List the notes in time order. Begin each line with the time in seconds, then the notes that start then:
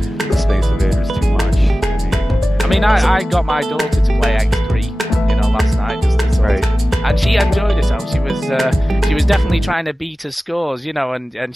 Already playing: D3 E3 G#3 B3 E4 G#4 D5 E5
0.02 shaker
0.20 finger snap, cross-stick, shaker
0.30 A1 G#4 D5, kick, shaker
0.35 E5
0.50 D5
0.62 B4, shaker
0.80 G#1, shaker
0.92 kick, shaker
1.10 B4
1.22 G#1 G#4, shaker
1.39 finger snap, cross-stick, shaker
1.53 kick, shaker
1.70 G4
1.82 E1 G#4 G#5, finger snap, cross-stick, shaker
1.99 shaker
2.12 E1 B4 E5, finger snap, kick, cross-stick, shaker
2.30 C5, kick, mid tom
2.42 G1 D5, shaker
2.60 finger snap, cross-stick, shaker
2.70 A1 A3 A4 B4, kick, shaker
2.75 E5
2.90 D5
3.02 B4, shaker
3.20 shaker
3.32 kick, shaker
3.50 B4
3.62 A4, shaker
3.79 finger snap, cross-stick, shaker
3.93 G1, kick, shaker
4.10 G4
4.22 A4, finger snap, cross-stick, shaker
4.39 A1, shaker
4.52 B4, finger snap, kick, cross-stick, shaker
4.70 kick, mid tom
4.82 shaker
5.00 finger snap, cross-stick, shaker
5.10 A1 A3 A4 B4, kick, shaker
5.15 E5
5.30 B4
5.42 A4, shaker
5.59 B1, finger snap, cross-stick, shaker
5.72 kick, shaker
5.90 A4
6.02 B1 G4, shaker
6.19 finger snap, cross-stick, shaker
6.33 kick, shaker
6.50 G4
6.62 A1 A4, finger snap, cross-stick, shaker
6.79 shaker
6.92 A1 B4, finger snap, kick, cross-stick, shaker
7.10 B4 D5, kick
7.22 B1 E5, mid tom, shaker
7.40 A5, finger snap, cross-stick, shaker
7.50 A1 D3 G#3 E4 G4 D5, kick, low conga, shaker
7.55 G#4 E5
7.70 D5
7.82 B4, high conga, shaker
8.00 high conga, shaker
8.12 kick, low conga, shaker
8.30 B4, high conga
8.42 G#4, shaker
8.59 finger snap, cross-stick, shaker
8.72 G#1, kick, low conga, shaker
8.90 G4, high conga
9.02 G#4, finger snap, cross-stick, high conga, shaker
9.19 B1, shaker
9.32 B4, finger snap, kick, cross-stick, shaker
9.50 kick, mid tom, high conga
9.62 shaker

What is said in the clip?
to Space Invaders too much. I mean, I mean, I, so, I got my daughter to play X three, you know, last night just to sort right. of and she enjoyed herself. She was uh, she was definitely trying to beat her scores, you know, and, and